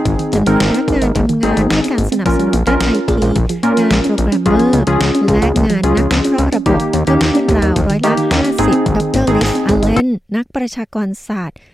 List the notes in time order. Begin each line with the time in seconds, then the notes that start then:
Already playing: C4 D#4 G#4
0.05 G#1 D#3, kick, closed hi-hat
0.19 D#3, closed hi-hat
0.33 G#1 A#3, closed hi-hat
0.46 G#1 D#3 C4 D#4 A#4, closed hi-hat
0.60 G#1 D#3, snare, closed hi-hat
0.74 C4, closed hi-hat
0.88 G#1 G#4, kick, closed hi-hat
1.02 G#1 D#5, closed hi-hat
1.15 G#1 D#3, kick, closed hi-hat
1.29 D#3, closed hi-hat
1.43 G#1 A#3 C4 D#4 G#4, closed hi-hat
1.57 G#1 D#3, closed hi-hat
1.71 G#1 D#3, snare, closed hi-hat
1.84 C4, closed hi-hat
1.98 G#1 A#3, closed hi-hat
2.12 C4, closed hi-hat
2.26 A#1 F3 C#4 F4 A#4, kick, closed hi-hat
2.39 F3, closed hi-hat
2.53 A#1 A#3, closed hi-hat
2.67 A#1 F3 C#4 F4 A#4, closed hi-hat
2.80 A#1 F3, snare, closed hi-hat
2.95 C#4, closed hi-hat
3.08 A#1 G#4, kick, closed hi-hat
3.22 A#1 F5, closed hi-hat
3.36 A#1 F3, kick, closed hi-hat
3.49 F3, closed hi-hat
3.63 A#2 A#3 C#4 F4 A#4, closed hi-hat
3.77 F3, closed hi-hat
3.91 A#1 F3, snare, closed hi-hat
4.04 C#4, closed hi-hat
4.18 A#1 A#3, closed hi-hat
4.32 C#4, closed hi-hat
4.46 C#2 F3 C#4 F4 G#4, kick, closed hi-hat
4.59 F3, closed hi-hat
4.73 C#2 G#3, closed hi-hat
4.87 C#2 F3 C#4 F4 G#4, closed hi-hat
5.01 C#2 F3, snare, closed hi-hat
5.15 C#4, closed hi-hat
5.28 C#2 G#4, kick, closed hi-hat
5.42 C#2 F5, closed hi-hat
5.56 C#2 F3, kick, closed hi-hat
5.70 F3, closed hi-hat
5.83 C#2 G#3 C#4 F4 G#4, closed hi-hat
5.97 C#2 F3, closed hi-hat
6.11 C#2 F3, snare, closed hi-hat
6.24 C#4, closed hi-hat
6.38 C#2 G#3, closed hi-hat
6.52 C#4, closed hi-hat
6.66 D#2 D#3 A#3 D#4 G4, kick, closed hi-hat
6.80 D#3, closed hi-hat
6.93 D#2 A#3, closed hi-hat
7.07 D#2 D#3 A#3 D#4 G4, closed hi-hat
7.21 D#2 D#3, snare, closed hi-hat
7.35 C#4, closed hi-hat
7.48 D#2 G4, kick, closed hi-hat
7.62 D#2 D#5, closed hi-hat
7.76 D#2 D#3, kick, closed hi-hat
7.90 D#3, closed hi-hat
8.04 D#3 A#3 D#4 G4, closed hi-hat
8.17 D#3, closed hi-hat
8.31 D#2 D#3, snare, closed hi-hat
8.45 C#4, closed hi-hat
8.58 G#1 A#3 C4 D#4 G#4, closed hi-hat
8.73 C4, closed hi-hat
8.86 G#1 D#3, kick, closed hi-hat
9.00 D#3, closed hi-hat
9.14 G#1 A#3, closed hi-hat
9.27 G#1 D#3 C4 D#4 G#4, closed hi-hat
9.41 G#1 D#3, snare, closed hi-hat
9.55 C4, closed hi-hat
9.69 G#1 G#4, kick, closed hi-hat
9.83 G#1 D#5, closed hi-hat
9.96 F1 F3 C4 F4 A4, kick, closed hi-hat